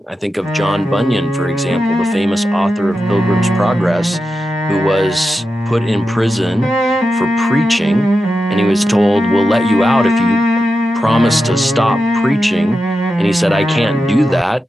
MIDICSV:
0, 0, Header, 1, 2, 480
1, 0, Start_track
1, 0, Key_signature, -5, "minor"
1, 0, Tempo, 857143
1, 246, Time_signature, 6, 3, 24, 8
1, 1198, Tempo, 798935
1, 2638, Tempo, 892857
1, 3118, Tempo, 821918
1, 3598, Tempo, 782269
1, 4558, Tempo, 879765
1, 5038, Tempo, 1029160
1, 5518, Tempo, 1357466
1, 5998, Tempo, 826446
1, 6958, Tempo, 783290
1, 7988, End_track
2, 0, Start_track
2, 0, Title_t, "Cello"
2, 0, Program_c, 0, 42
2, 241, Note_on_c, 0, 51, 39
2, 470, Note_off_c, 0, 51, 0
2, 491, Note_on_c, 0, 49, 34
2, 954, Note_on_c, 0, 58, 43
2, 962, Note_off_c, 0, 49, 0
2, 1187, Note_on_c, 0, 56, 38
2, 1194, Note_off_c, 0, 58, 0
2, 1686, Note_off_c, 0, 56, 0
2, 1692, Note_on_c, 0, 54, 42
2, 1694, Note_on_c, 0, 46, 37
2, 2134, Note_off_c, 0, 46, 0
2, 2148, Note_off_c, 0, 54, 0
2, 2151, Note_on_c, 0, 53, 37
2, 2390, Note_off_c, 0, 53, 0
2, 2398, Note_on_c, 0, 51, 38
2, 3120, Note_on_c, 0, 46, 37
2, 3121, Note_off_c, 0, 51, 0
2, 3819, Note_off_c, 0, 46, 0
2, 3829, Note_on_c, 0, 60, 50
2, 4064, Note_off_c, 0, 60, 0
2, 4065, Note_on_c, 0, 58, 39
2, 4552, Note_on_c, 0, 56, 47
2, 4558, Note_off_c, 0, 58, 0
2, 4784, Note_off_c, 0, 56, 0
2, 4789, Note_on_c, 0, 54, 46
2, 5035, Note_on_c, 0, 56, 46
2, 5037, Note_off_c, 0, 54, 0
2, 5251, Note_on_c, 0, 58, 52
2, 5259, Note_off_c, 0, 56, 0
2, 5991, Note_on_c, 0, 46, 37
2, 5992, Note_on_c, 0, 51, 45
2, 5995, Note_off_c, 0, 58, 0
2, 6221, Note_off_c, 0, 46, 0
2, 6221, Note_off_c, 0, 51, 0
2, 6240, Note_on_c, 0, 49, 37
2, 6473, Note_on_c, 0, 58, 43
2, 6481, Note_off_c, 0, 49, 0
2, 6709, Note_on_c, 0, 56, 40
2, 6717, Note_off_c, 0, 58, 0
2, 6950, Note_on_c, 0, 54, 45
2, 6953, Note_off_c, 0, 56, 0
2, 7179, Note_on_c, 0, 53, 42
2, 7198, Note_off_c, 0, 54, 0
2, 7420, Note_on_c, 0, 51, 45
2, 7430, Note_off_c, 0, 53, 0
2, 7661, Note_on_c, 0, 49, 44
2, 7664, Note_off_c, 0, 51, 0
2, 7908, Note_on_c, 0, 48, 41
2, 7909, Note_off_c, 0, 49, 0
2, 7988, Note_off_c, 0, 48, 0
2, 7988, End_track
0, 0, End_of_file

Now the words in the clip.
I think of John Bunyan, for example, the famous author of Pilgrim's Progress, who was put in prison for preaching. And he was told, We'll let you out if you promise to stop preaching. And he said, I can't do that.